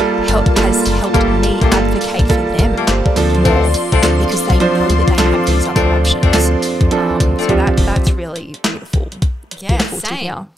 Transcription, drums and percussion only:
0.28 closed hi-hat medium
0.28 tambourine medium
0.46 kick loud
0.46 closed hi-hat soft
0.57 snare loud
0.57 clap medium
0.57 closed hi-hat medium
0.57 tambourine medium
0.85 open hi-hat medium
0.85 tambourine medium
1.04 closed hi-hat medium
1.14 kick loud
1.14 closed hi-hat medium
1.14 tambourine medium
1.43 closed hi-hat medium
1.43 tambourine medium
1.62 kick medium
1.62 closed hi-hat medium
1.72 snare loud
1.72 clap loud
1.72 closed hi-hat medium
1.72 tambourine loud
2.01 open hi-hat medium
2.01 tambourine medium
2.19 kick loud
2.19 closed hi-hat medium
2.30 kick loud
2.30 closed hi-hat medium
2.59 kick loud
2.59 closed hi-hat medium
2.59 tambourine medium
2.78 closed hi-hat soft
2.88 snare loud
2.88 clap medium
2.88 closed hi-hat medium
2.88 tambourine medium
3.06 kick medium
3.16 open hi-hat medium
3.16 tambourine medium
3.35 closed hi-hat medium
3.45 kick loud
3.45 closed hi-hat medium
3.45 tambourine medium
3.74 closed hi-hat medium
3.74 tambourine medium
3.92 kick medium
3.92 closed hi-hat medium
4.03 snare loud
4.03 clap medium
4.03 closed hi-hat medium
4.03 tambourine loud
4.32 open hi-hat medium
4.32 tambourine medium
4.50 kick medium
4.50 closed hi-hat medium
4.60 closed hi-hat medium
4.89 closed hi-hat medium
4.89 tambourine medium
5.08 kick loud
5.08 closed hi-hat soft
5.18 snare loud
5.18 clap medium
5.18 closed hi-hat medium
5.18 tambourine medium
5.47 open hi-hat medium
5.47 tambourine medium
5.65 closed hi-hat medium
5.76 kick loud
5.76 closed hi-hat medium
5.76 tambourine medium
6.05 closed hi-hat medium
6.05 tambourine medium
6.23 kick medium
6.23 closed hi-hat medium
6.33 snare loud
6.33 clap loud
6.33 closed hi-hat medium
6.33 tambourine loud
6.62 open hi-hat medium
6.62 tambourine medium
6.81 kick medium
6.81 closed hi-hat medium
6.91 closed hi-hat medium
7.20 kick loud
7.20 closed hi-hat medium
7.20 tambourine medium
7.39 closed hi-hat soft
7.49 kick medium
7.49 closed hi-hat medium
7.67 kick medium
7.77 kick loud
7.77 open hi-hat medium
7.96 kick medium
7.96 closed hi-hat soft
8.07 kick loud
8.07 closed hi-hat medium
8.36 closed hi-hat medium
8.54 closed hi-hat medium
8.64 snare loud
8.64 clap medium
8.64 closed hi-hat medium
8.93 kick medium
8.93 closed hi-hat medium
9.12 closed hi-hat medium
9.22 kick medium
9.22 closed hi-hat medium
9.51 closed hi-hat medium
9.69 kick medium
9.69 closed hi-hat soft
9.80 snare loud
9.80 clap medium
9.80 closed hi-hat medium

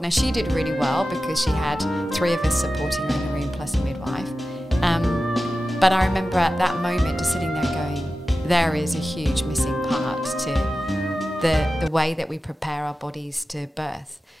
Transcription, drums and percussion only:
0.17 kick medium
0.17 closed hi-hat medium
0.50 kick medium
0.50 closed hi-hat medium
0.82 snare medium
0.82 closed hi-hat medium
1.15 closed hi-hat medium
1.47 kick medium
1.47 closed hi-hat medium
1.79 closed hi-hat medium
2.12 closed hi-hat medium
2.44 kick loud
2.44 closed hi-hat medium
2.77 closed hi-hat medium
3.09 snare medium
3.09 closed hi-hat medium
3.41 closed hi-hat medium
3.74 kick medium
3.74 closed hi-hat medium
4.07 closed hi-hat medium
4.39 closed hi-hat medium
4.71 kick loud
4.71 closed hi-hat medium
5.04 kick medium
5.04 closed hi-hat soft
5.36 snare medium
5.36 closed hi-hat medium
5.69 snare soft
5.69 closed hi-hat medium
6.01 kick medium
6.01 closed hi-hat medium
6.33 closed hi-hat medium
6.66 closed hi-hat medium
6.98 kick loud
6.98 closed hi-hat medium
7.31 closed hi-hat medium
7.63 snare loud
7.63 closed hi-hat medium
7.96 closed hi-hat medium
8.28 kick medium
8.28 closed hi-hat medium
8.61 closed hi-hat medium
8.93 snare soft
8.93 closed hi-hat medium
9.26 kick medium
9.26 closed hi-hat medium
9.58 kick medium
9.58 closed hi-hat soft
9.90 snare loud
9.90 closed hi-hat medium
10.23 closed hi-hat medium
10.55 kick medium
10.55 closed hi-hat medium
10.88 closed hi-hat medium
11.21 closed hi-hat medium
11.53 kick medium
11.53 closed hi-hat medium

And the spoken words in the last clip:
Now, she did really well because she had three of us supporting her in the room plus a midwife. Um, but I remember at that moment just sitting there going, there is a huge missing part to the, the way that we prepare our bodies to birth.